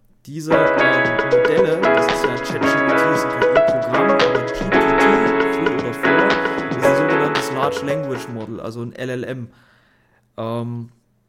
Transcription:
0.50 0.73 C#3 medium
0.50 0.73 C#4 medium
0.50 0.74 D#4 medium
0.50 0.74 E4 medium
0.50 0.75 B4 medium
0.50 1.34 C#5 medium
0.50 kick loud
0.50 shaker medium
0.67 shaker soft
0.77 1.62 C#3 medium
0.77 1.63 C#4 medium
0.77 1.63 D#4 medium
0.77 1.64 E4 medium
0.77 1.64 C#5 medium
0.77 shaker medium
0.93 shaker soft
1.05 kick medium
1.05 shaker medium
1.19 cross-stick medium
1.19 shaker medium
1.31 1.58 B4 medium
1.31 shaker medium
1.45 cross-stick medium
1.45 shaker medium
1.57 1.85 B4 medium
1.57 kick loud
1.57 shaker medium
1.71 shaker medium
1.82 2.47 C#3 medium
1.82 2.48 B3 medium
1.82 2.47 C#4 medium
1.82 2.48 E4 medium
1.82 2.33 E5 loud
1.82 cross-stick medium
1.82 shaker medium
1.86 2.49 G#4 medium
1.97 cross-stick medium
1.97 shaker soft
2.10 kick loud
2.10 clap medium
2.10 shaker medium
2.24 cross-stick loud
2.24 shaker medium
2.37 shaker medium
2.50 mid tom medium
2.50 shaker medium
2.61 2.83 C#3 medium
2.61 2.84 C#4 medium
2.61 2.84 D#4 medium
2.61 2.85 E4 medium
2.61 3.38 C#5 medium
2.61 2.85 C#5 medium
2.61 kick loud
2.61 shaker medium
2.77 shaker soft
2.87 3.73 C#3 medium
2.87 3.73 C#4 medium
2.87 3.74 D#4 medium
2.87 3.74 E4 medium
2.87 3.75 B4 medium
2.87 shaker medium
3.03 shaker soft
3.15 kick medium
3.15 shaker medium
3.30 shaker medium
3.42 3.55 B4 medium
3.42 cross-stick medium
3.42 shaker medium
3.55 4.10 E5 loud
3.55 cross-stick medium
3.55 shaker medium
3.68 kick loud
3.68 shaker medium
3.82 shaker medium
3.93 4.57 C#3 medium
3.93 4.58 C#4 medium
3.93 4.58 D#4 medium
3.93 4.59 E4 medium
3.93 cross-stick medium
3.93 shaker medium
3.97 4.59 G#4 medium
4.09 4.22 C#5 medium
4.09 shaker soft
4.21 4.58 B4 medium
4.21 kick medium
4.21 clap medium
4.21 shaker medium
4.35 cross-stick medium
4.35 shaker medium
4.48 shaker medium
4.61 mid tom loud
4.61 shaker medium
4.72 5.11 F#1 loud
4.72 4.94 F#3 medium
4.72 4.94 C#4 medium
4.72 4.95 E4 medium
4.72 4.95 G#4 medium
4.72 kick loud
4.72 shaker medium
4.76 4.96 A4 loud
4.88 shaker medium
4.98 5.83 F#3 medium
4.98 5.84 C#4 medium
4.98 5.84 E4 medium
4.98 5.85 G#4 medium
4.98 shaker medium
5.02 5.85 A4 medium
5.13 5.54 F#1 loud
5.13 shaker soft
5.26 kick medium
5.26 shaker medium
5.40 cross-stick medium
5.40 shaker medium
5.52 5.90 F#2 loud
5.52 shaker medium
5.66 cross-stick medium
5.66 shaker medium
5.79 kick loud
5.79 shaker medium
5.93 shaker medium
6.03 6.30 F#1 medium
6.03 6.68 F#3 medium
6.03 6.68 C#4 medium
6.03 6.69 E4 medium
6.03 6.69 G#4 medium
6.03 cross-stick medium
6.03 shaker medium
6.07 6.70 B4 medium
6.19 cross-stick medium
6.19 shaker soft
6.31 6.56 A1 loud
6.31 kick medium
6.31 clap medium
6.31 shaker medium
6.45 cross-stick medium
6.45 shaker medium
6.58 6.82 G#1 medium
6.58 shaker medium
6.71 mid tom medium
6.71 shaker medium
6.82 7.21 F#1 loud
6.82 7.04 F#3 medium
6.82 7.05 C#4 medium
6.82 7.05 E4 medium
6.82 7.06 G#4 medium
6.82 7.06 B4 medium
6.82 7.66 C#5 loud
6.82 kick loud
6.82 shaker medium
6.98 shaker soft
7.08 7.94 F#3 medium
7.08 7.94 C#4 medium
7.08 7.95 E4 medium
7.08 7.95 G#4 medium
7.08 7.96 A4 medium
7.08 shaker medium
7.24 7.60 F#1 loud
7.24 shaker soft
7.36 kick medium
7.36 clap loud
7.36 shaker medium
7.51 shaker medium
7.63 8.00 F#2 loud
7.63 7.90 B4 medium
7.63 cross-stick medium
7.63 shaker medium
7.76 cross-stick medium
7.76 shaker medium
7.89 8.65 C#5 loud
7.89 kick loud
7.89 shaker medium
8.03 shaker medium
8.14 8.40 F#1 medium
8.14 8.78 F#3 medium
8.14 8.79 C#4 medium
8.14 8.79 E4 medium
8.14 8.80 G#4 medium
8.14 8.80 A4 medium
8.14 cross-stick medium
8.14 shaker medium
8.29 kick loud
8.29 shaker medium
8.41 8.55 G#1 loud
8.41 kick medium
8.41 clap medium
8.41 shaker medium
8.55 8.67 F#1 medium
8.55 cross-stick medium
8.55 shaker medium
8.68 open hi-hat medium
8.68 shaker medium
8.82 8.94 G#1 medium
8.82 mid tom medium
8.82 shaker medium

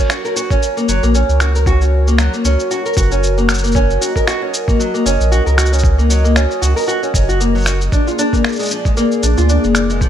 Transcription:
0.00 7.89 F#4 medium
0.00 7.89 A#4 medium
0.00 3.71 C#5 medium
0.10 0.23 F#4 medium
0.10 finger snap medium
0.10 shaker soft
0.25 0.35 A#4 medium
0.25 shaker soft
0.36 0.49 F#4 medium
0.36 shaker medium
0.50 0.75 C#4 medium
0.50 kick medium
0.50 shaker soft
0.63 shaker soft
0.77 0.87 A#3 medium
0.77 shaker soft
0.88 1.00 F#1 medium
0.88 1.01 F#3 medium
0.88 shaker medium
1.03 1.23 A#1 medium
1.03 1.13 A#3 medium
1.03 shaker soft
1.15 1.39 C#4 medium
1.15 shaker soft
1.29 2.29 C#2 medium
1.29 shaker soft
1.40 1.54 F#4 medium
1.40 finger snap medium
1.40 shaker medium
1.55 1.65 A#4 medium
1.55 shaker soft
1.66 1.80 F#4 medium
1.66 kick loud
1.66 shaker soft
1.81 2.06 C#4 medium
1.81 shaker soft
2.08 2.18 A#3 medium
2.08 shaker soft
2.18 2.32 F#3 medium
2.18 finger snap medium
2.18 shaker soft
2.34 2.44 A#3 medium
2.34 shaker soft
2.44 2.56 C#2 medium
2.44 2.70 C#4 medium
2.44 shaker medium
2.60 shaker soft
2.71 2.84 F#4 medium
2.71 shaker soft
2.85 2.96 A#4 medium
2.85 shaker soft
2.93 3.98 F#1 medium
2.93 3.10 F#4 medium
2.93 kick medium
2.93 shaker soft
2.97 shaker medium
3.12 3.36 C#4 medium
3.12 shaker soft
3.23 shaker soft
3.38 3.48 A#3 medium
3.38 shaker soft
3.49 3.62 F#3 medium
3.49 finger snap medium
3.49 shaker medium
3.54 shaker medium
3.58 shaker soft
3.64 3.74 A#3 medium
3.64 shaker soft
3.67 shaker soft
3.72 4.00 C#4 medium
3.72 7.89 D#5 medium
3.72 kick loud
3.72 shaker soft
3.76 shaker soft
3.90 shaker soft
4.01 4.14 F#4 medium
4.01 shaker medium
4.16 4.26 A#4 medium
4.16 kick medium
4.16 shaker soft
4.27 4.40 F#4 loud
4.27 finger snap medium
4.27 shaker soft
4.42 4.67 C#4 medium
4.54 shaker medium
4.68 4.78 A#3 medium
4.68 kick loud
4.68 shaker soft
4.79 4.93 F#3 medium
4.79 shaker soft
4.94 5.04 A#3 medium
4.94 shaker soft
5.05 5.17 F#1 medium
5.05 5.31 C#4 loud
5.05 shaker medium
5.20 5.41 A#1 medium
5.20 shaker soft
5.32 5.45 F#4 medium
5.32 shaker soft
5.46 6.46 C#2 medium
5.46 5.57 A#4 medium
5.46 shaker soft
5.58 5.71 F#4 medium
5.58 finger snap medium
5.58 shaker medium
5.66 shaker medium
5.72 5.97 C#4 medium
5.72 shaker soft
5.79 shaker soft
5.84 kick loud
5.84 shaker soft
5.98 6.09 A#3 medium
5.98 shaker soft
6.10 6.23 F#3 medium
6.10 shaker medium
6.24 6.35 A#3 medium
6.24 shaker soft
6.36 6.61 C#4 medium
6.36 finger snap medium
6.36 shaker soft
6.51 shaker soft
6.62 6.74 C#2 medium
6.62 6.75 F#4 medium
6.62 shaker medium
6.76 6.87 A#4 medium
6.76 shaker soft
6.80 shaker soft
6.83 shaker soft
6.86 7.01 F#4 medium
6.86 shaker soft
6.89 shaker soft
7.03 7.13 C#4 medium
7.03 shaker soft
7.14 7.89 F#1 medium
7.14 7.27 C#4 medium
7.14 kick medium
7.14 shaker medium
7.29 7.39 F#4 medium
7.29 shaker soft
7.40 7.53 A#3 medium
7.40 shaker soft
7.55 7.66 F#3 medium
7.55 shaker soft
7.57 shaker soft
7.60 shaker soft
7.62 shaker soft
7.64 7.80 F#4 medium
7.64 finger snap medium
7.64 shaker soft
7.67 shaker medium
7.81 shaker soft
7.92 10.10 A#3 medium
7.92 8.06 D4 medium
7.92 10.10 G#4 medium
7.92 10.10 D5 medium
7.92 kick loud
7.92 shaker soft
8.07 8.18 F4 medium
8.07 shaker soft
8.19 8.32 D4 loud
8.19 shaker medium
8.33 8.58 A#3 medium
8.33 kick medium
8.33 shaker soft
8.44 finger snap medium
8.44 shaker soft
8.49 shaker soft
8.52 shaker soft
8.56 shaker soft
8.59 8.70 G#3 medium
8.59 shaker soft
8.62 shaker soft
8.65 shaker soft
8.68 shaker soft
8.71 8.84 F3 medium
8.71 shaker medium
8.85 8.96 G#3 medium
8.85 kick medium
8.85 shaker soft
8.97 9.22 A#3 medium
8.97 shaker soft
9.12 shaker soft
9.23 9.35 A#1 medium
9.23 9.36 D4 medium
9.23 shaker medium
9.38 9.58 D2 medium
9.38 9.48 F4 medium
9.38 shaker soft
9.49 9.62 D4 medium
9.49 shaker soft
9.64 10.10 F1 medium
9.64 9.88 A#3 medium
9.64 shaker soft
9.75 finger snap medium
9.75 shaker medium
9.90 10.00 G#3 medium
9.90 shaker soft
10.01 10.10 F3 medium
10.01 kick loud
10.01 shaker soft

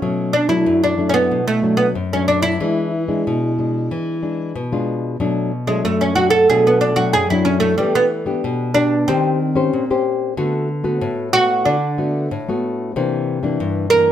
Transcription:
0.00 0.64 B2 medium
0.00 0.33 F#3 medium
0.00 0.33 A3 medium
0.00 0.37 C#4 medium
0.33 0.49 D4 medium
0.49 0.93 F#3 medium
0.49 0.94 A3 medium
0.49 0.94 D4 medium
0.49 0.83 E4 medium
0.66 1.28 F#2 medium
0.84 1.09 D4 medium
0.98 1.40 F#3 soft
0.98 1.41 A3 medium
0.98 1.41 D4 medium
1.09 1.16 C#4 medium
1.14 1.47 B3 medium
1.31 1.93 B2 medium
1.48 1.77 A3 medium
1.63 1.94 F#3 soft
1.63 1.94 A3 soft
1.63 1.94 D4 medium
1.77 1.86 B3 medium
1.95 2.58 F#2 medium
2.13 2.56 F#3 medium
2.13 2.56 A3 medium
2.13 2.28 C#4 medium
2.13 2.57 D4 medium
2.28 2.42 D4 medium
2.42 4.50 E4 medium
2.60 3.22 E3 medium
2.60 2.91 G#3 soft
2.60 2.92 D4 medium
3.08 3.53 G#3 medium
3.08 3.52 D4 medium
3.27 3.88 B2 medium
3.58 4.18 G#3 medium
3.58 4.18 D4 soft
3.91 4.52 E3 medium
4.23 4.53 G#3 soft
4.23 4.53 D4 soft
4.55 5.17 B2 medium
4.72 5.15 G#3 medium
4.72 5.15 D4 medium
4.72 5.15 F4 medium
5.20 5.82 B2 medium
5.20 5.50 F#3 medium
5.20 5.51 A3 medium
5.20 5.51 D4 medium
5.67 6.11 F#3 medium
5.67 5.84 G#3 medium
5.67 6.11 A3 medium
5.67 6.12 D4 medium
5.85 6.46 F#2 medium
5.85 6.00 A3 medium
6.01 6.15 C#4 medium
6.15 6.36 F#3 medium
6.15 6.36 A3 medium
6.15 6.36 D4 medium
6.15 6.30 F#4 medium
6.30 6.47 A4 medium
6.50 7.11 B2 medium
6.50 6.93 F#3 medium
6.50 6.93 A3 medium
6.50 6.93 D4 medium
6.50 6.65 G#4 medium
6.67 6.80 B3 medium
6.81 6.97 D4 medium
6.96 7.24 F#3 medium
6.96 7.24 A3 medium
6.96 7.25 D4 medium
6.96 7.13 F#4 medium
7.13 7.76 F#2 medium
7.13 7.29 G#4 medium
7.30 7.74 F#3 medium
7.30 7.74 A3 medium
7.30 7.74 D4 medium
7.30 7.46 E4 medium
7.45 7.60 C#4 medium
7.60 7.77 A3 medium
7.78 8.40 E3 medium
7.78 7.94 G3 medium
7.78 8.09 B3 medium
7.78 8.09 D4 medium
7.78 8.09 G4 medium
7.95 8.05 B3 medium
8.26 8.70 B3 medium
8.26 8.70 D4 medium
8.26 8.70 G4 medium
8.44 9.05 B2 medium
8.74 8.94 B3 medium
8.74 9.06 D4 medium
8.74 8.95 D4 medium
8.74 8.95 G4 medium
9.08 9.70 D#3 medium
9.08 10.01 C4 medium
9.08 9.39 G4 medium
9.08 9.39 C5 medium
9.55 9.83 C#4 medium
9.55 9.83 G4 medium
9.55 9.83 C5 medium
9.73 10.34 A#2 medium
9.90 10.33 C#4 medium
9.90 10.33 G4 medium
9.90 10.33 C5 medium
10.37 10.99 D3 medium
10.37 10.68 A3 medium
10.37 10.68 B3 medium
10.37 10.68 F#4 medium
10.84 11.28 A3 medium
10.84 11.28 B3 medium
10.84 11.28 F#4 medium
11.01 11.63 A2 medium
11.33 11.75 A3 medium
11.33 11.75 B3 medium
11.33 11.65 F#4 loud
11.33 11.76 F#4 medium
11.65 12.27 D3 medium
11.65 12.59 D4 medium
11.98 12.29 A3 soft
11.98 12.28 B3 medium
11.98 12.29 F#4 medium
12.31 12.92 A2 medium
12.48 12.91 A3 medium
12.48 12.91 B3 medium
12.48 12.91 F#4 medium
12.96 13.57 C3 medium
12.96 13.39 E3 medium
12.96 13.39 A#3 medium
12.96 13.39 D4 medium
13.43 13.86 E3 medium
13.43 13.87 A#3 medium
13.43 13.87 D4 medium
13.60 14.12 G2 medium
13.90 14.11 E3 medium
13.90 14.11 A#3 medium
13.90 14.11 D4 medium
13.90 14.12 A#4 loud

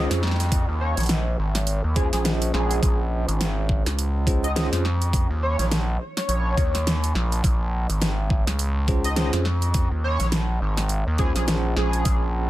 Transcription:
0.00 0.21 C#4 medium
0.00 0.21 F4 medium
0.00 0.21 G#4 medium
0.00 0.21 C5 loud
0.00 downlifter medium
0.11 0.66 F2 loud
0.11 snare medium
0.11 closed hi-hat medium
0.23 snare medium
0.27 snare soft
0.31 snare soft
0.36 snare soft
0.40 snare soft
0.40 closed hi-hat medium
0.43 snare soft
0.46 snare soft
0.49 kick loud
0.49 snare soft
0.49 closed hi-hat medium
0.69 0.95 D#2 loud
0.81 1.02 C#5 loud
0.97 1.37 A#1 loud
0.97 snare soft
0.97 closed hi-hat medium
1.00 closed hi-hat soft
1.03 closed hi-hat soft
1.06 snare loud
1.06 closed hi-hat soft
1.09 closed hi-hat medium
1.39 1.82 G#1 loud
1.55 snare medium
1.55 closed hi-hat medium
1.67 closed hi-hat medium
1.84 2.10 D#2 loud
1.96 4.24 C#4 medium
1.96 4.24 F4 medium
1.96 2.07 G#4 medium
1.96 4.24 G#4 medium
1.96 4.24 C5 medium
1.96 kick loud
1.96 closed hi-hat soft
2.13 2.52 A#1 medium
2.13 2.21 G#4 medium
2.13 snare soft
2.13 closed hi-hat medium
2.25 snare loud
2.25 closed hi-hat medium
2.42 closed hi-hat medium
2.53 2.81 A#1 loud
2.53 2.99 G#4 loud
2.53 snare medium
2.71 closed hi-hat medium
2.83 3.26 A#1 loud
2.83 kick loud
2.83 closed hi-hat medium
3.28 3.83 G#1 loud
3.28 closed hi-hat medium
3.41 snare loud
3.41 closed hi-hat medium
3.69 kick loud
3.86 4.70 C#2 medium
3.86 snare medium
3.86 closed hi-hat medium
3.99 closed hi-hat medium
4.27 4.46 C#4 medium
4.27 4.46 F4 medium
4.27 4.46 G#4 medium
4.27 4.46 C5 medium
4.27 kick loud
4.27 closed hi-hat soft
4.44 4.51 D#5 medium
4.44 closed hi-hat medium
4.56 4.83 C#4 medium
4.56 4.83 F4 medium
4.56 4.83 G#4 medium
4.56 4.83 C5 loud
4.56 4.67 D#5 medium
4.56 snare loud
4.56 closed hi-hat medium
4.73 5.28 F2 loud
4.73 snare medium
4.73 closed hi-hat medium
4.85 snare medium
5.02 closed hi-hat medium
5.13 kick loud
5.13 closed hi-hat medium
5.30 5.56 D#2 loud
5.43 5.64 C#5 loud
5.59 5.98 A#1 loud
5.59 snare soft
5.59 closed hi-hat medium
5.71 snare loud
5.71 closed hi-hat medium
6.17 6.97 C#5 loud
6.17 snare medium
6.17 closed hi-hat medium
6.29 6.56 A#1 loud
6.29 closed hi-hat medium
6.57 7.13 D#2 loud
6.57 kick loud
6.57 closed hi-hat soft
6.75 snare soft
6.75 closed hi-hat medium
6.87 snare loud
6.87 closed hi-hat medium
7.04 closed hi-hat medium
7.15 7.42 A#1 loud
7.15 snare soft
7.32 closed hi-hat medium
7.44 7.87 A#1 loud
7.44 kick loud
7.44 closed hi-hat medium
7.90 8.45 G#1 medium
7.90 closed hi-hat medium
8.02 snare loud
8.02 closed hi-hat medium
8.30 kick loud
8.47 9.31 C#2 loud
8.47 snare medium
8.47 closed hi-hat medium
8.59 closed hi-hat medium
8.88 9.07 C#4 medium
8.88 9.07 F4 medium
8.88 9.07 G#4 medium
8.88 9.07 C5 medium
8.88 kick loud
8.88 closed hi-hat soft
9.04 9.13 D#5 medium
9.04 closed hi-hat medium
9.16 9.44 C#4 medium
9.16 9.44 F4 medium
9.16 9.44 G#4 medium
9.16 9.44 C5 loud
9.16 9.28 D#5 medium
9.16 snare loud
9.16 closed hi-hat medium
9.33 9.89 F2 loud
9.33 snare soft
9.33 closed hi-hat medium
9.45 snare medium
9.62 closed hi-hat medium
9.74 kick loud
9.74 closed hi-hat medium
9.91 10.18 D#2 loud
10.04 10.26 C#5 loud
10.20 10.59 A#1 loud
10.20 snare soft
10.20 closed hi-hat medium
10.32 snare loud
10.32 closed hi-hat medium
10.61 11.04 G#1 loud
10.77 snare medium
10.77 closed hi-hat medium
10.89 closed hi-hat medium
11.07 11.33 D#2 loud
11.18 12.50 C#4 medium
11.18 12.50 F4 medium
11.18 11.30 G#4 medium
11.18 12.50 G#4 medium
11.18 12.50 C5 medium
11.18 kick loud
11.18 closed hi-hat soft
11.36 11.75 A#1 loud
11.36 11.44 G#4 medium
11.36 snare soft
11.36 closed hi-hat medium
11.48 snare loud
11.48 closed hi-hat medium
11.77 12.04 A#1 loud
11.77 12.23 G#4 loud
11.77 snare medium
11.93 closed hi-hat medium
12.05 12.49 A#1 loud
12.05 kick loud
12.05 closed hi-hat medium

